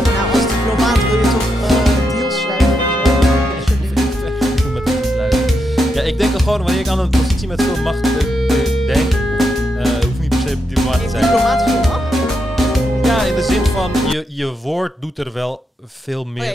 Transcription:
0.05 fingered electric bass G#1, upright piano G#2, tonewheel organ F#3 A#3 C4 G#4 F5, saxophone section D#4 F#4 A#4, kick, ride, tambourine
0.34 upright piano A#3 C4 F4 F#4 G#4, snare, ride, tambourine
0.50 fingered electric bass A#1, saxophone section C4 D#4 G#4, clap, ride, tambourine
0.78 upright piano A#3 C4 F4 F#4 A#4, snare, ride, tambourine
0.90 saxophone section G#4
0.95 fingered electric bass C2, saxophone section C4 D#4 G#4, kick, ride, tambourine
1.24 upright piano A#3 C4 F4 F#4 A#4, snare, ride, tambourine
1.33 saxophone section D#4 F#4 A#4
1.40 fingered electric bass A#1, clap, ride, tambourine
1.69 fingered electric bass C2, upright piano A#3 C4 F4 F#4 A#4, saxophone section F4 G#4 C5, kick, snare, ride, tambourine
1.86 fingered electric bass C#2, tonewheel organ F3 G#3 C#4 G#4, kick, snare, crash
2.60 fingered electric bass C#2, upright piano G#3 C4 C#4 F4, kick, snare
2.78 saxophone section F4 G#4 C5
3.04 fingered electric bass C#2, upright piano G#3 C4 C#4 F4, kick, snare
3.21 fingered electric bass C#2, upright piano G#3 C4 C#4 F4, saxophone section F4 G#4 C#5, kick, snare, crash
3.67 fingered electric bass C#2, kick, closed hi-hat
3.97 alto saxophone G#4, snare, closed hi-hat
4.12 fingered electric bass G#1, alto saxophone G#4, closed hi-hat
4.41 snare, closed hi-hat
4.58 fingered electric bass F1, alto saxophone A4, kick, closed hi-hat
4.86 alto saxophone C5, snare, closed hi-hat
5.04 fingered electric bass A#1, closed hi-hat
5.32 fingered electric bass C2, kick, snare, closed hi-hat
5.49 fingered electric bass D2, alto saxophone A#4, kick, closed hi-hat
5.78 snare, closed hi-hat
5.94 fingered electric bass A#1, closed hi-hat
6.22 snare, closed hi-hat
6.39 fingered electric bass D2, kick, closed hi-hat
6.68 snare, closed hi-hat
6.85 fingered electric bass C2, closed hi-hat
7.13 kick, snare, closed hi-hat
7.30 fingered electric bass F#1, kick, closed hi-hat
7.58 alto saxophone G#4, snare, closed hi-hat
7.75 fingered electric bass A#1, alto saxophone G#4, closed hi-hat
8.04 alto saxophone G#4, snare, closed hi-hat
8.20 fingered electric bass C2, alto saxophone A#4, kick, closed hi-hat
8.49 alto saxophone A#4, snare, closed hi-hat
8.66 fingered electric bass C#2, closed hi-hat
8.95 kick, snare, closed hi-hat
9.11 fingered electric bass G#1, alto saxophone G#4, kick, closed hi-hat
9.40 snare, closed hi-hat
9.56 fingered electric bass A#1, closed hi-hat
9.85 snare, closed hi-hat
10.02 fingered electric bass C2, kick, closed hi-hat
10.31 snare, closed hi-hat
10.48 fingered electric bass F1, closed hi-hat
10.76 fingered electric bass F#1, kick, snare, closed hi-hat
10.92 fingered electric bass F1, tonewheel organ F3 G#3 C4 G#4, string section C5 F5 G#5 C6, kick, closed hi-hat, tambourine
11.22 upright piano F4 G#4, alto saxophone F5, snare, closed hi-hat, tambourine
11.30 upright piano G#3 C4 F4 A#4
11.38 fingered electric bass G#1, clap, closed hi-hat, tambourine
11.67 upright piano F4 G#4, snare, closed hi-hat, tambourine
11.76 upright piano G#3 C4 F4 A#4
11.83 fingered electric bass D#2, tonewheel organ D#3 A#3 C#4 F#4, upright piano D#3, string section C#5 D#5 G5 A#5, alto saxophone D#5, kick, closed hi-hat, tambourine
11.90 tonewheel organ G4
12.12 upright piano D#4 G4, alto saxophone C#5, snare, closed hi-hat, tambourine
12.21 upright piano A#3 C#4 D#4 A#4
12.29 fingered electric bass G#1, alto saxophone D#5, clap, closed hi-hat, tambourine
12.58 fingered electric bass A#1, upright piano D#4 G4, kick, snare, closed hi-hat, tambourine
12.66 upright piano A#3 C#4 D#4 G4
12.74 fingered electric bass C2, upright piano C3, tonewheel organ D#3 G#3 C4 G#4, alto saxophone C5, string section C5 D#5 G#5 C6, kick, closed hi-hat, tambourine
13.04 upright piano D#4 G#4, snare, closed hi-hat, tambourine
13.12 upright piano G#3 C4 D#4 G#4
13.20 fingered electric bass G#1, alto saxophone C5, clap, closed hi-hat, tambourine
13.49 fingered electric bass A#1, upright piano D#4 F4, alto saxophone G#4, snare, closed hi-hat, tambourine
13.58 upright piano G#3 C4 D#4 F#4
13.65 fingered electric bass G#1, kick, closed hi-hat, tambourine
13.94 upright piano D#4 A#4, snare, closed hi-hat, tambourine
14.02 upright piano G#3 C4 D#4 A#4

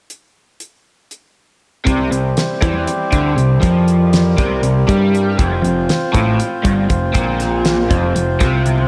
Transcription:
0.10 closed hi-hat
0.60 closed hi-hat
1.11 closed hi-hat
1.85 picked electric bass C2, overdriven electric guitar C3, harmonium G3 C4 E4 G4 C5, kick, closed hi-hat, high conga, low conga
1.99 low conga
2.12 picked electric bass C2, overdriven electric guitar C3, closed hi-hat
2.37 snare, closed hi-hat
2.49 low conga
2.61 picked electric bass E2, overdriven electric guitar E3, kick, closed hi-hat, low conga
2.74 high conga
2.87 closed hi-hat
3.12 picked electric bass D2, overdriven electric guitar D3, kick, closed hi-hat
3.37 picked electric bass C2, overdriven electric guitar C3, closed hi-hat
3.61 picked electric bass F2, overdriven electric guitar F3, harmonium A#4, kick, closed hi-hat, high conga, low conga
3.74 low conga
3.88 closed hi-hat
4.13 snare, closed hi-hat
4.37 picked electric bass C2, overdriven electric guitar C3, kick, closed hi-hat, low conga
4.49 high conga
4.63 picked electric bass C2, overdriven electric guitar C3, closed hi-hat
4.87 picked electric bass G2, overdriven electric guitar G3, kick, closed hi-hat, low conga
5.15 closed hi-hat
5.37 picked electric bass F1, overdriven electric guitar F2, harmonium F4 C5, kick, closed hi-hat, high conga, low conga
5.51 low conga
5.62 picked electric bass F1, overdriven electric guitar F2, closed hi-hat
5.76 low conga
5.89 snare, closed hi-hat
6.02 low conga
6.13 picked electric bass A1, overdriven electric guitar A2, kick, closed hi-hat, low conga
6.26 high conga
6.40 closed hi-hat
6.63 picked electric bass G1, overdriven electric guitar G2, kick, closed hi-hat, low conga
6.90 picked electric bass F1, overdriven electric guitar F2, kick, closed hi-hat
7.14 picked electric bass A#1, overdriven electric guitar A#2, kick, closed hi-hat, high conga
7.27 low conga
7.40 snare, closed hi-hat
7.53 low conga
7.65 snare, closed hi-hat
7.89 picked electric bass F1, overdriven electric guitar F2, kick, closed hi-hat, low conga
8.04 high conga
8.15 picked electric bass F1, overdriven electric guitar F2, closed hi-hat, low conga
8.40 picked electric bass C2, overdriven electric guitar C3, kick, snare, closed hi-hat, high conga
8.54 high conga
8.65 closed hi-hat, low conga
8.78 low conga

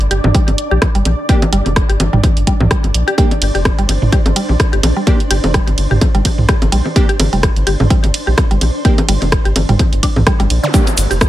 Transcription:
Already playing: synth texture D4 D5
0.01 analog synth bass G1, closed hi-hat
0.11 analog synth bass G1, synth arpeggio sound G4, closed hi-hat
0.24 analog synth bass G1, mid tom, low bongo
0.35 synth arpeggio sound G3, kick, closed hi-hat
0.48 analog synth bass G1, closed hi-hat, low bongo
0.58 closed hi-hat
0.71 analog synth bass A#1, synth arpeggio sound G4
0.82 kick, cross-stick, closed hi-hat, low bongo
0.95 analog synth bass G1, synth arpeggio sound G3, closed hi-hat
1.05 analog synth bass A#1, closed hi-hat, low bongo
1.29 synth stab A#3 D4 G4, synth arpeggio sound G4, kick, closed hi-hat
1.42 closed hi-hat, low bongo
1.53 analog synth bass G1, synth arpeggio sound G3, closed hi-hat
1.66 analog synth bass F1, closed hi-hat, low bongo
1.76 kick, cross-stick, closed hi-hat
1.89 analog synth bass G1, synth arpeggio sound G4, closed hi-hat
2.00 analog synth bass G1, closed hi-hat, low bongo
2.13 analog synth bass G1, synth arpeggio sound G3, mid tom
2.24 kick, closed hi-hat, low bongo
2.37 analog synth bass G1, closed hi-hat
2.47 synth arpeggio sound G3, kick, closed hi-hat
2.60 analog synth bass A#1, mid tom, low bongo
2.71 synth arpeggio sound G3, kick, cross-stick, closed hi-hat
2.84 analog synth bass G1, closed hi-hat, low bongo
2.94 analog synth bass A#1, closed hi-hat
3.08 synth arpeggio sound G4, closed hi-hat
3.18 synth arpeggio sound G3, synth stab A#3 D4 G4, synth texture C5, kick, closed hi-hat
3.31 closed hi-hat, low bongo
3.42 analog synth bass G1, closed hi-hat, ride
3.55 analog synth bass F1, synth arpeggio sound G4, closed hi-hat
3.65 kick, cross-stick, closed hi-hat, low bongo
3.78 analog synth bass G1, synth arpeggio sound G3, closed hi-hat
3.89 analog synth bass G1, closed hi-hat, ride, low bongo
4.02 analog synth bass G1, mid tom
4.12 synth arpeggio sound G4, kick, closed hi-hat
4.26 analog synth bass G1, closed hi-hat, low bongo
4.36 synth arpeggio sound G3, closed hi-hat, ride
4.49 analog synth bass A#1, low bongo
4.60 kick, cross-stick, closed hi-hat
4.73 analog synth bass G1, synth arpeggio sound G4, closed hi-hat
4.83 analog synth bass A#1, closed hi-hat, ride, low bongo
4.96 synth arpeggio sound G3
5.07 synth stab A#3 D4 G4, kick, closed hi-hat, low bongo
5.20 closed hi-hat
5.31 analog synth bass G1, synth arpeggio sound G4, closed hi-hat, ride
5.44 analog synth bass F1, closed hi-hat, low bongo
5.54 synth arpeggio sound G3, kick, cross-stick, closed hi-hat
5.67 analog synth bass G1, closed hi-hat, low bongo
5.78 analog synth bass G1, closed hi-hat, ride
5.91 analog synth bass G1, synth arpeggio sound G4, mid tom
6.01 kick, closed hi-hat, low bongo
6.15 analog synth bass G1, synth arpeggio sound G3, closed hi-hat
6.25 kick, closed hi-hat, ride, low bongo
6.38 analog synth bass A#1, mid tom
6.49 synth arpeggio sound G4, kick, cross-stick, closed hi-hat
6.62 analog synth bass G1, closed hi-hat, low bongo
6.72 analog synth bass A#1, synth arpeggio sound G3, closed hi-hat, ride
6.86 low bongo
6.96 synth stab A#3 D4 G4, kick, closed hi-hat
7.09 synth arpeggio sound G4, closed hi-hat
7.20 analog synth bass G1, closed hi-hat, ride, low bongo
7.33 analog synth bass F1, synth arpeggio sound G3, closed hi-hat
7.43 kick, cross-stick, closed hi-hat, low bongo
7.56 analog synth bass G1, closed hi-hat
7.67 analog synth bass G1, synth arpeggio sound G4, closed hi-hat, ride
7.80 analog synth bass G1, mid tom, low bongo
7.90 synth arpeggio sound G3, kick, closed hi-hat
8.04 analog synth bass G1, closed hi-hat, low bongo
8.14 closed hi-hat, ride
8.27 analog synth bass A#1, synth arpeggio sound G4
8.38 kick, cross-stick, closed hi-hat, low bongo
8.51 analog synth bass G1, synth arpeggio sound G3, closed hi-hat
8.61 analog synth bass A#1, closed hi-hat, ride, low bongo
8.85 synth stab A#3 D4 G4, synth arpeggio sound G4, kick, closed hi-hat
8.98 closed hi-hat, low bongo
9.08 analog synth bass G1, synth arpeggio sound G3, closed hi-hat, ride
9.22 analog synth bass F1, closed hi-hat, low bongo
9.32 kick, cross-stick, closed hi-hat
9.45 analog synth bass G1, synth arpeggio sound G4, closed hi-hat
9.56 analog synth bass G1, closed hi-hat, ride, low bongo
9.69 analog synth bass G1, synth arpeggio sound G3, closed hi-hat, mid tom
9.79 kick, closed hi-hat, low bongo
9.93 analog synth bass G1, closed hi-hat
10.03 synth arpeggio sound D4, kick, closed hi-hat, ride
10.16 analog synth bass A#1, mid tom, low bongo
10.27 synth arpeggio sound G3, kick, cross-stick, closed hi-hat
10.40 analog synth bass G1, synth arpeggio sound G3, closed hi-hat, low bongo
10.50 analog synth bass A#1, closed hi-hat, ride
10.63 synth arpeggio sound D3, zap
10.74 synth arpeggio sound G3, synth stab A#3 D4 G4, synth texture A#3 A#4, kick, closed hi-hat, shaker
10.87 closed hi-hat, low bongo, shaker
10.98 analog synth bass G1, closed hi-hat, ride, shaker
11.11 analog synth bass F1, synth arpeggio sound G4, closed hi-hat, shaker
11.21 kick, cross-stick, closed hi-hat, low bongo, shaker

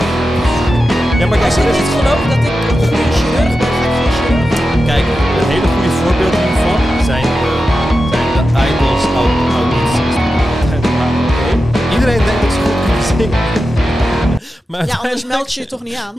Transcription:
0.00 fingered electric bass E1, distorted electric guitar E2 B2 E3, snare
0.12 snare
0.42 fingered electric bass D#1, distorted electric guitar D#2 A#2 D#3, lead electric guitar A#5, kick, open hi-hat
0.66 fingered electric bass D#1, distorted electric guitar D#2 A#2, lead electric guitar A5, kick
0.80 lead electric guitar G#5
0.88 fingered electric bass E1, distorted electric guitar E2 B2 E3, lead electric guitar A#5, snare, open hi-hat
1.02 lead electric guitar G#5
1.11 fingered electric bass D#1, distorted electric guitar D#2 A#2, lead electric guitar F#5, kick
1.25 lead electric guitar G#5
1.33 fingered electric bass D#1, distorted electric guitar D#2 A#2 D#3, lead electric guitar F#5, kick, open hi-hat
1.47 lead electric guitar D#5
1.56 fingered electric bass F#1, distorted electric guitar F#2 C#3 F#3, lead electric guitar F#5, kick
1.69 lead electric guitar D#5
1.78 lead electric guitar C#5, snare, open hi-hat
1.91 lead electric guitar D#5, snare
2.01 fingered electric bass D#1, distorted electric guitar D#2 A#2 D#3, lead electric guitar C#5, kick
2.23 fingered electric bass D#1, distorted electric guitar D#2 A#2, lead electric guitar A#4, high tom
2.46 fingered electric bass A1, distorted electric guitar A2 E3 A3, mid tom
2.69 fingered electric bass D#1, distorted electric guitar D#2 A#2, kick
2.82 snare
2.91 fingered electric bass D#1, distorted electric guitar D#2 A#2 D#3, snare
3.05 floor tom
3.15 fingered electric bass D#1, distorted electric guitar D#2 A#2 D#3, kick, crash
3.37 fingered electric bass D#1, distorted electric guitar D#2 A#2, lead electric guitar F#5, kick
3.59 fingered electric bass E1, distorted electric guitar E2 B2 E3, snare, open hi-hat
3.74 snare
3.85 lead electric guitar E5
4.04 fingered electric bass D#1, distorted electric guitar D#2 A#2 D#3, lead electric guitar C#5, kick, open hi-hat
4.27 fingered electric bass D#1, distorted electric guitar D#2 A#2, lead electric guitar A#4, kick
4.50 fingered electric bass E1, distorted electric guitar E2 B2 E3, lead electric guitar A#4, snare, open hi-hat
4.73 fingered electric bass D#1, distorted electric guitar D#2 A#2, kick
4.86 snare
4.96 fingered electric bass D#1, distorted electric guitar D#2 A#2 D#3, kick, open hi-hat
5.18 fingered electric bass F#1, distorted electric guitar F#2 C#3 F#3, kick
5.41 snare, open hi-hat
5.55 snare
5.64 fingered electric bass E1, distorted electric guitar E2 B2 E3, kick
5.87 open hi-hat
6.09 fingered electric bass D#1, distorted electric guitar D#2 A#2 D#3, kick
6.32 fingered electric bass E1, distorted electric guitar E2 B2 E3, lead electric guitar D#5, snare, open hi-hat
6.45 lead electric guitar F#5
6.54 fingered electric bass D#1, distorted electric guitar D#2 A#2 D#3, lead electric guitar D#5, kick
6.66 lead electric guitar F#5, snare
6.77 fingered electric bass D#1, distorted electric guitar D#2 A#2 D#3, lead electric guitar G#5, kick, open hi-hat
6.90 lead electric guitar F#5
7.00 fingered electric bass D#1, distorted electric guitar D#2 A#2, lead electric guitar G#5, kick
7.13 lead electric guitar A#5
7.22 fingered electric bass E1, distorted electric guitar E2 B2 E3, lead electric guitar G#5, snare, open hi-hat
7.35 lead electric guitar A#5, snare
7.44 lead electric guitar C#6
7.58 lead electric guitar A#5
7.68 fingered electric bass D#1, distorted electric guitar D#2 A#2 D#3, lead electric guitar C#6, kick, open hi-hat
7.90 fingered electric bass D#1, distorted electric guitar D#2 A#2, lead electric guitar C#6, kick
8.12 fingered electric bass E1, distorted electric guitar E2 B2 E3, lead electric guitar A#5, snare, open hi-hat
8.34 fingered electric bass D#1, distorted electric guitar D#2 A#2, kick
8.47 snare
8.57 fingered electric bass D#1, distorted electric guitar D#2 A#2 D#3, lead electric guitar G#5, kick, open hi-hat
8.79 fingered electric bass F#1, distorted electric guitar F#2 C#3 F#3, lead electric guitar A#5, kick
9.03 snare, open hi-hat
9.15 snare
9.25 fingered electric bass E1, distorted electric guitar E2 B2 E3, kick
9.48 lead electric guitar C#6, snare
9.71 fingered electric bass D#1, distorted electric guitar D#2 A#2 D#3, lead electric guitar A#5, high tom
9.82 high tom
9.93 fingered electric bass E1, distorted electric guitar E2 B2 E3, lead electric guitar G#5, mid tom
10.15 fingered electric bass D#1, distorted electric guitar D#2 A#2 D#3, lead electric guitar F#5, floor tom
10.27 floor tom
10.38 fingered electric bass D#1, distorted electric guitar D#2 A#2 D#3, kick, open hi-hat
10.61 fingered electric bass D#1, distorted electric guitar D#2 A#2, kick
10.83 fingered electric bass E1, distorted electric guitar E2 B2 E3, snare, open hi-hat
10.97 snare
11.28 fingered electric bass D#1, distorted electric guitar D#2 A#2 D#3, kick, open hi-hat
11.52 fingered electric bass D#1, distorted electric guitar D#2 A#2, kick
11.74 fingered electric bass E1, distorted electric guitar E2 B2 E3, snare, open hi-hat
11.97 fingered electric bass D#1, distorted electric guitar D#2 A#2, kick
12.10 snare
12.20 fingered electric bass D#1, distorted electric guitar D#2 A#2 D#3, kick, open hi-hat
12.42 fingered electric bass F#1, distorted electric guitar F#2 C#3 F#3, kick
12.65 snare, open hi-hat
12.77 snare
12.87 fingered electric bass D#1, distorted electric guitar D#2 A#2 D#3, kick
13.10 fingered electric bass D#1, distorted electric guitar D#2 A#2, kick, open hi-hat
13.32 fingered electric bass A1, distorted electric guitar A2 E3 A3, kick
13.54 fingered electric bass D#1, distorted electric guitar D#2 A#2, snare, open hi-hat
13.77 fingered electric bass D#1, distorted electric guitar D#2 A#2 D#3, kick
13.99 fingered electric bass D#1, distorted electric guitar D#2 A#2 D#3, kick, open hi-hat
14.22 fingered electric bass D#1, distorted electric guitar D#2 A#2, kick

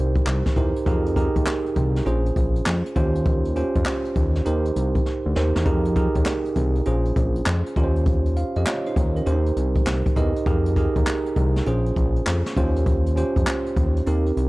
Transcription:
Already playing: analog synth bass C2, tine electric piano D#4 G4 A#4 C5
0.16 kick, closed hi-hat
0.26 analog synth bass C2, snare, clap
0.46 kick, snare, closed hi-hat
0.56 analog synth bass E2, tine electric piano D#4 G4 A#4 C5, kick, closed hi-hat
0.76 closed hi-hat
0.86 analog synth bass F2, tine electric piano D#4 G4 G#4 A#4, kick, closed hi-hat
1.06 closed hi-hat
1.16 tine electric piano D#4 G4 G#4 A#4, kick, closed hi-hat
1.36 analog synth bass D#2, kick, closed hi-hat
1.46 snare, clap
1.66 closed hi-hat
1.76 analog synth bass C2, kick, closed hi-hat
1.96 snare, closed hi-hat
2.05 analog synth bass A#1, tine electric piano C#4 F4 G#4 C5, closed hi-hat
2.26 closed hi-hat
2.36 analog synth bass A#1, kick, closed hi-hat
2.56 closed hi-hat
2.66 analog synth bass F2, snare, clap
2.86 closed hi-hat
2.96 analog synth bass D#2, tine electric piano C#4 F4 G4 C5, kick, closed hi-hat
3.15 closed hi-hat
3.25 kick, closed hi-hat
3.45 closed hi-hat
3.56 tine electric piano C#4 F4 G4 C5, closed hi-hat
3.75 analog synth bass F2, kick, closed hi-hat
3.85 snare, clap
4.05 closed hi-hat
4.16 analog synth bass D#2, kick, closed hi-hat
4.35 snare, closed hi-hat
4.45 analog synth bass D#2, tine electric piano D#4 G4 A#4 C5, closed hi-hat
4.65 closed hi-hat
4.76 analog synth bass C2, closed hi-hat
4.95 kick, closed hi-hat
5.06 snare
5.26 analog synth bass D2
5.36 analog synth bass D#2, tine electric piano D#4 G4 A#4 C5, snare
5.56 analog synth bass E2, snare
5.65 analog synth bass F2, tine electric piano D#4 G4 G#4 A#4, kick, closed hi-hat
5.85 closed hi-hat
5.96 tine electric piano D#4 G4 G#4 A#4, kick, closed hi-hat
6.15 analog synth bass D#2, kick, closed hi-hat
6.26 snare, clap
6.45 closed hi-hat
6.56 analog synth bass C2, kick, closed hi-hat
6.75 closed hi-hat
6.85 analog synth bass A#1, tine electric piano C#4 F4 G#4 C5, closed hi-hat
7.05 closed hi-hat
7.16 analog synth bass A#1, kick, closed hi-hat
7.36 closed hi-hat
7.46 analog synth bass F2, snare, clap
7.66 closed hi-hat
7.76 analog synth bass D#2, tine electric piano C#4 F4 G4 A#4, kick, closed hi-hat
7.84 tine electric piano C5
7.96 closed hi-hat
8.06 kick, closed hi-hat
8.26 closed hi-hat
8.36 tine electric piano F5, closed hi-hat
8.56 analog synth bass F2, tine electric piano G4 D#5, closed hi-hat
8.66 tine electric piano F4 C#5, snare, clap
8.86 tine electric piano D#4 C5, closed hi-hat
8.96 analog synth bass D#2, kick, closed hi-hat
9.16 tine electric piano C#4 A#4, closed hi-hat
9.26 analog synth bass D#2, tine electric piano C#4 G4 A#4 C5, closed hi-hat
9.33 tine electric piano D#4
9.46 closed hi-hat
9.56 analog synth bass C2, closed hi-hat
9.76 kick, closed hi-hat
9.87 analog synth bass C2, snare, clap
10.06 kick, closed hi-hat
10.16 analog synth bass E2, tine electric piano D#4 G4 A#4 D#5, kick, closed hi-hat
10.36 closed hi-hat
10.46 analog synth bass F2, tine electric piano D#4 G4 G#4 A#4, kick, closed hi-hat
10.66 closed hi-hat
10.76 tine electric piano D#4 G4 G#4 A#4, kick, closed hi-hat
10.96 analog synth bass D#2, kick, closed hi-hat
11.07 snare, clap
11.26 closed hi-hat
11.36 analog synth bass C2, kick, closed hi-hat
11.56 snare, closed hi-hat
11.66 analog synth bass A#1, tine electric piano C#4 F4 G#4 C5, closed hi-hat
11.86 closed hi-hat
11.96 analog synth bass A#1, kick, closed hi-hat
12.16 closed hi-hat
12.27 analog synth bass F2, snare, clap
12.46 snare, closed hi-hat
12.56 analog synth bass D#2, tine electric piano C#4 F4 G4 C5, kick, closed hi-hat
12.76 closed hi-hat
12.86 kick, closed hi-hat
13.06 closed hi-hat
13.16 tine electric piano C#4 F4 G4 C5, closed hi-hat
13.36 analog synth bass F2, kick, closed hi-hat
13.47 snare, clap
13.66 closed hi-hat
13.76 analog synth bass D#2, kick, closed hi-hat
13.96 closed hi-hat
14.06 analog synth bass D#2, tine electric piano C4 D#4 G4 A#4, closed hi-hat
14.26 closed hi-hat
14.37 analog synth bass C2, closed hi-hat

